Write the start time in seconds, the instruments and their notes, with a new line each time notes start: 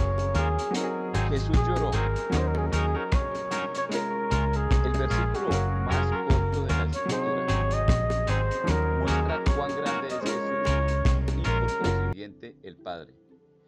Already playing: fingered electric bass F#1, grand piano F#3 C#4 A#4 F5, flugelhorn C#5
0.18 closed hi-hat, high bongo
0.34 fingered electric bass D#2, clean electric guitar A#3 C#4 F4 A#4, flugelhorn G#4, closed hi-hat, low bongo
0.59 closed hi-hat
0.71 grand piano F#3 C4, closed hi-hat
0.75 grand piano D#4 F#4, flugelhorn A#4, high bongo
0.84 grand piano G#4
1.14 fingered electric bass G#1, clean electric guitar F#3 C4 D#4 G#4, closed hi-hat, high bongo
1.36 closed hi-hat
1.53 fingered electric bass A#1, flugelhorn G#4, kick, cross-stick, closed hi-hat, high bongo
1.76 closed hi-hat, high bongo
1.92 fingered electric bass G#1, clean electric guitar F#3 C4 D#4 G#4, flugelhorn A#4, closed hi-hat, low bongo
2.16 closed hi-hat
2.30 fingered electric bass D#2, grand piano F#3 C#4 D#4, cross-stick, closed hi-hat, high bongo
2.35 grand piano A#4, flugelhorn C5
2.47 flugelhorn A#4
2.55 flugelhorn G#4, high bongo
2.66 flugelhorn A#4
2.72 fingered electric bass D#2, clean electric guitar F#3 C#4 D#4 A#4, flugelhorn G#4, closed hi-hat
2.95 clean electric guitar F#3 C#4 D#4 A#4, flugelhorn A#4
3.12 flugelhorn C#5, kick, cross-stick, closed hi-hat
3.35 closed hi-hat, high bongo
3.51 clean electric guitar F#3 C#4 D#4 A#4, closed hi-hat, low bongo
3.75 flugelhorn C#5, closed hi-hat
3.89 grand piano G#3 C#4 F4, closed hi-hat, high bongo
3.94 flugelhorn A#4, grand piano A#4
4.31 fingered electric bass C#2, clean electric guitar G#3 C#4 F4 A#4, closed hi-hat, high bongo
4.53 flugelhorn G#4, closed hi-hat
4.71 fingered electric bass C2, kick, cross-stick, closed hi-hat, high bongo
4.94 closed hi-hat, high bongo
5.10 fingered electric bass A#1, clean electric guitar G#3 C#4 F4 A#4, closed hi-hat
5.34 flugelhorn F#4, closed hi-hat
5.48 fingered electric bass F#1, grand piano F#3 C#4 F5, closed hi-hat, high bongo
5.54 grand piano A#4
5.89 fingered electric bass F1, clean electric guitar F#3 C#4 F4 A#4, flugelhorn G#4, closed hi-hat
6.12 clean electric guitar F#3 C#4 F4 A#4, flugelhorn A#4
6.30 fingered electric bass F#1, kick, cross-stick, closed hi-hat
6.52 closed hi-hat, high bongo
6.69 fingered electric bass D#2, clean electric guitar F#3 C#4 F4 A#4, closed hi-hat, low bongo
6.93 flugelhorn C#5, closed hi-hat
7.06 grand piano C3 F#3, closed hi-hat, high bongo
7.10 grand piano D#4 G#4, flugelhorn C#5
7.48 fingered electric bass G#1, clean electric guitar F#3 C4 D#4 G#4, closed hi-hat, high bongo
7.71 flugelhorn D#5, closed hi-hat
7.88 fingered electric bass A#1, kick, cross-stick, closed hi-hat, high bongo
8.10 closed hi-hat, high bongo
8.27 fingered electric bass G#1, clean electric guitar F#3 C4 D#4 G#4, flugelhorn C5, closed hi-hat
8.51 closed hi-hat
8.64 grand piano F3 C#4, closed hi-hat, high bongo
8.68 fingered electric bass D#2, grand piano F#3 D#4 A#4, flugelhorn A#4, cross-stick
9.06 fingered electric bass D#2, clean electric guitar A#3 C#4 F#4 A#4, flugelhorn G#4, closed hi-hat
9.29 clean electric guitar A#3 C#4 F#4 A#4, flugelhorn A#4
9.46 flugelhorn C#5, kick, cross-stick, closed hi-hat
9.69 closed hi-hat, high bongo
9.85 clean electric guitar A#3 C#4 F#4 A#4, closed hi-hat, low bongo
10.09 flugelhorn D#5, closed hi-hat
10.21 grand piano G#3 C#4, flugelhorn C5
10.26 grand piano F4 A#4, flugelhorn C#5, closed hi-hat, high bongo
10.65 fingered electric bass C#2, clean electric guitar G#3 C#4 F4 A#4, closed hi-hat, high bongo
10.88 closed hi-hat
11.05 fingered electric bass C2, kick, cross-stick, closed hi-hat, high bongo
11.28 closed hi-hat, high bongo
11.44 fingered electric bass A#1, clean electric guitar G#3 C#4 F4 A#4, flugelhorn A#4, closed hi-hat
11.68 closed hi-hat
11.81 grand piano F#3 C#4 F4, closed hi-hat, high bongo
11.85 fingered electric bass F#1, grand piano A#4